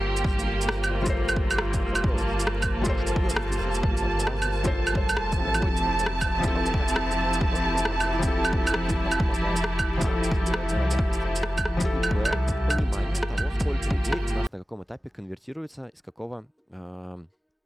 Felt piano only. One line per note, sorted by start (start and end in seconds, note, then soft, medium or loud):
0.00 1.00 G3 loud
0.00 1.02 F4 medium
0.00 1.03 A4 medium
0.00 1.04 A#4 medium
0.00 1.05 C5 loud
1.02 2.80 G3 loud
1.02 2.81 F4 medium
1.06 2.82 A4 medium
1.06 2.83 A#4 medium
1.06 2.84 C5 loud
2.82 4.59 G3 loud
2.82 4.60 F4 medium
2.82 4.61 A4 medium
2.88 4.62 A#4 medium
2.88 4.63 C5 loud
4.63 4.92 G3 loud
4.63 4.92 F4 medium
4.63 4.93 A4 medium
4.63 4.94 A#4 medium
4.67 4.94 C5 loud
4.93 5.37 G3 medium
4.93 5.37 F4 medium
4.93 5.38 A4 medium
4.93 5.38 A#4 medium
4.97 5.39 C5 medium
5.36 6.38 F3 medium
5.36 6.40 C4 medium
5.36 6.40 E4 medium
5.42 6.41 G4 medium
5.42 6.43 A4 medium
6.40 8.17 F3 loud
6.40 8.18 C4 medium
6.40 8.19 E4 medium
6.45 8.20 G4 medium
6.45 8.21 A4 loud
8.19 9.17 F3 loud
8.19 9.18 C4 medium
8.23 9.19 E4 medium
8.23 9.20 G4 medium
8.27 9.21 A4 loud
9.97 11.75 F3 loud
9.97 11.76 E4 medium
10.02 11.78 G4 medium
10.02 11.79 A4 loud
11.77 12.75 F3 loud
11.77 12.76 E4 medium
11.82 12.78 G4 medium
11.82 12.79 A4 loud